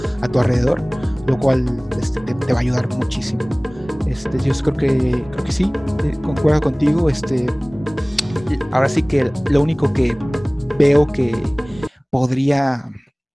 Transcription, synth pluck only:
X:1
M:4/4
L:1/16
Q:"Swing 16ths" 1/4=121
K:G#m
V:1 name="Synth pluck"
G, z3 C D D, G, D z2 F, z C z G, | D z C G D z2 G, D G, z2 D B, z D | G, z3 C D D, G, D z2 F, z C z G, | D z C G D z2 G, D G, z2 D B, z D |
G, z3 C D D, G, D z2 F, z C z G, | D z C G D z2 G, D G, z2 D B, z D |]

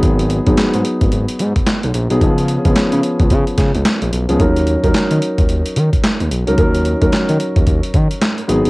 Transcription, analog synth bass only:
X:1
M:4/4
L:1/16
Q:"Swing 16ths" 1/4=110
K:Ebm
V:1 name="Analog synth bass" clef=bass
A,,,3 A,,, A,, A,, z A,,, A,,, z A,, z2 C,, B,,, C,, | D,,3 D,, D, D, z D,, D, z D, D,, z B,,, C,, D,, | E,,3 E,, E, E, z E,, E,, z E, z2 E,, C,, D,, | E,,3 E,, E, E, z E,, E,, z E, z3 A,,, G,,, |]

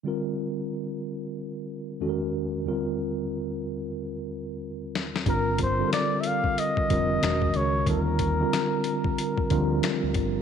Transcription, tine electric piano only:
X:1
M:4/4
L:1/16
Q:"Swing 16ths" 1/4=92
K:Gm
V:1 name="Tine electric piano"
[D,G,CFB]12 [=E,,^D,^G,^C^FAB]4 | [E,,D,G,CFB]16 | [D,G,CFB]3 [D,G,CFAB]6 z [D,G,CFB]2 [^D,^F,^G,^C^FB]3 z | [D,G,CFB]3 [D,G,CFB]6 z [D,F,G,CFB]4- [D,F,G,CFB] z |]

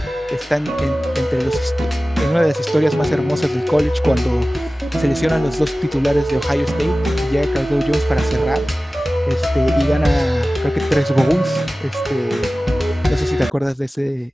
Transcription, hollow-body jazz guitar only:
X:1
M:4/4
L:1/8
Q:"Swing" 1/4=160
K:C#dor
V:1 name="Hollow-body jazz guitar"
z3 [F,B,D]3 z2 | z [G,B,^E]3 z3 [=E,B,C]- | [E,B,C]2 z3 [E,B,C] z2 | z2 [E,B,C]2 [F,A,EG] z3 |
[K:Bmix] z3 [E,A,C]3 z2 | z3 [F,A,D]3 z2 | z3 [E,=G,=DF]3 z2 | z3 [D,=G,CE]3 z2 |
z3 [F,B,D]3 z2 |]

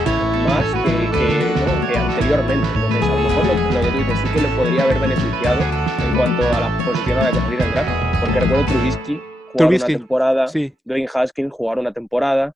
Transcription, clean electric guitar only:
X:1
M:4/4
L:1/16
Q:"Swing 16ths" 1/4=111
K:A
V:1 name="Clean electric guitar"
c2 A B c B2 A B A F2 A c B A | c2 c B c B2 A B A G2 B c B A | A2 c B A c2 B A G A2 A B A c | A2 c B A c2 z G F G2 G A G B |
A2 z12 z2 |]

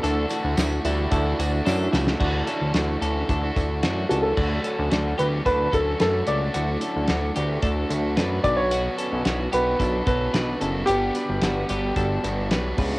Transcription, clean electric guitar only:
X:1
M:4/4
L:1/8
Q:1/4=111
K:D
V:1 name="Clean electric guitar"
[DA] [A,F]2 [G,E] [A,E] [A,F] [DA] [A,F] | [A,F] [CA] [A,F] [CA] [DA]2 [A,F] [CA] | [A,F] [CA] [A,F] [B,G] [DA] [CA] [DB] [CA] | [A,F] [CA] [A,F] [B,G] [DA]2 [DB] [DB] |
[B,F] [CA] [B,F] [B,G] [DA] [CA] [DB] [CA] | [B,G] [DB] [B,F] [B,G] [DA]2 [DB] [DB] |]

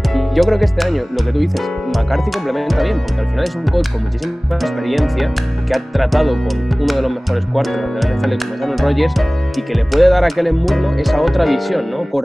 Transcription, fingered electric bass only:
X:1
M:4/4
L:1/16
Q:"Swing 16ths" 1/4=79
K:B
V:1 name="Fingered electric bass" clef=bass
F,,,4- F,,, z C,, F,, z2 C,,2 z2 B,,,2 | B,,,2 z F,,, A,,,2 z C,, z2 B,,,2 A,,,2 z =C,, | B,,,4- B,,, z F,, B,, z2 G,,2 z2 =D,,2 | C,,2 z C,, G,,,2 z B,,, C,,2 z B,,, z4 |]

